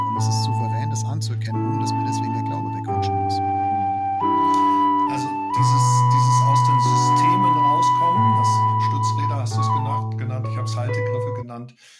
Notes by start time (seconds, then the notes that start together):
Already playing: A2 A3 B3 C#4 B5
0.09 B5
0.16 A2 A5
1.50 A3 C#4 A5
1.55 E4
2.86 G2 G5
4.21 G3 D4 E4 B5
5.07 A5
5.50 B5
5.55 B2
6.84 B3 D4 F#4
8.15 A2
9.50 A2
9.58 C#6
9.70 B5
9.79 A5
9.89 B5
10.44 C#5
10.89 B4